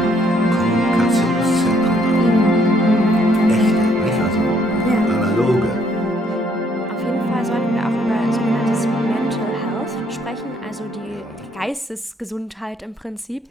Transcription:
0.00 7.08 F3 medium
0.00 7.08 G3 medium
0.00 0.47 A3 medium
0.00 7.08 C4 medium
0.00 7.08 F4 medium
0.00 7.10 C5 medium
0.00 0.43 A#5 medium
0.00 7.11 C6 medium
0.46 1.27 A#3 loud
0.74 7.08 A4 medium
1.26 1.65 C4 medium
1.66 6.19 A3 medium
7.07 10.10 D3 medium
7.07 10.10 A#3 medium
7.19 10.22 G3 medium
7.31 10.34 C4 medium
7.44 10.46 F4 medium
7.58 10.61 A4 medium

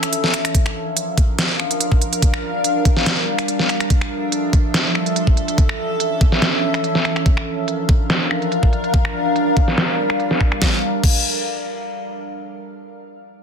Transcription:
0.00 0.53 E3 medium
0.00 0.53 C#4 medium
0.00 0.51 A4 medium
0.00 0.51 E5 medium
0.00 finger snap medium
0.00 closed hi-hat soft
0.13 closed hi-hat medium
0.24 snare soft
0.34 finger snap medium
0.34 closed hi-hat medium
0.45 finger snap medium
0.45 closed hi-hat medium
0.55 2.21 F3 medium
0.55 5.54 D4 medium
0.55 3.87 A#4 medium
0.55 3.87 F5 medium
0.55 kick loud
0.55 closed hi-hat medium
0.66 finger snap medium
0.97 closed hi-hat medium
1.18 kick loud
1.18 closed hi-hat medium
1.39 snare loud
1.39 closed hi-hat medium
1.60 finger snap soft
1.71 closed hi-hat medium
1.81 closed hi-hat medium
1.92 kick medium
2.01 closed hi-hat medium
2.13 closed hi-hat medium
2.22 3.89 G3 medium
2.22 kick loud
2.22 closed hi-hat medium
2.34 finger snap medium
2.64 closed hi-hat medium
2.85 kick loud
2.85 closed hi-hat soft
2.97 snare soft
3.06 snare loud
3.06 closed hi-hat medium
3.38 finger snap medium
3.38 closed hi-hat soft
3.48 closed hi-hat medium
3.59 snare soft
3.69 finger snap medium
3.69 closed hi-hat soft
3.80 finger snap medium
3.80 closed hi-hat soft
3.90 5.56 F3 medium
3.90 7.23 A4 medium
3.90 5.56 E5 medium
3.90 kick loud
3.90 closed hi-hat medium
4.01 finger snap medium
4.32 closed hi-hat medium
4.53 kick loud
4.53 closed hi-hat soft
4.74 snare loud
4.74 closed hi-hat medium
4.95 finger snap soft
5.06 closed hi-hat soft
5.16 closed hi-hat medium
5.27 kick medium
5.37 closed hi-hat soft
5.48 closed hi-hat soft
5.58 7.24 E3 medium
5.58 7.24 C#4 medium
5.58 7.24 E5 loud
5.58 kick loud
5.58 closed hi-hat medium
5.69 finger snap medium
6.00 closed hi-hat medium
6.21 kick loud
6.21 closed hi-hat soft
6.32 snare soft
6.42 snare loud
6.42 closed hi-hat medium
6.74 finger snap medium
6.74 closed hi-hat soft
6.84 closed hi-hat medium
6.95 snare soft
7.05 finger snap medium
7.05 closed hi-hat medium
7.16 finger snap medium
7.16 closed hi-hat medium
7.26 8.92 F3 medium
7.26 10.58 D4 medium
7.26 10.58 A#4 medium
7.26 10.58 F5 medium
7.26 kick loud
7.26 closed hi-hat medium
7.37 finger snap medium
7.68 closed hi-hat medium
7.89 kick loud
7.89 closed hi-hat soft
8.10 snare loud
8.10 closed hi-hat medium
8.31 finger snap medium
8.42 closed hi-hat soft
8.52 closed hi-hat medium
8.63 kick medium
8.73 closed hi-hat soft
8.84 closed hi-hat soft
8.94 10.60 G3 medium
8.94 kick loud
8.94 closed hi-hat medium
9.05 finger snap medium
9.36 closed hi-hat medium
9.57 kick loud
9.57 closed hi-hat medium
9.68 snare soft
9.78 snare loud
9.78 closed hi-hat medium
10.10 finger snap medium
10.10 closed hi-hat medium
10.20 closed hi-hat medium
10.31 snare soft
10.41 finger snap medium
10.41 kick medium
10.41 closed hi-hat medium
10.52 finger snap medium
10.52 closed hi-hat medium
10.62 kick loud
10.62 snare medium
11.04 kick loud
11.04 crash medium

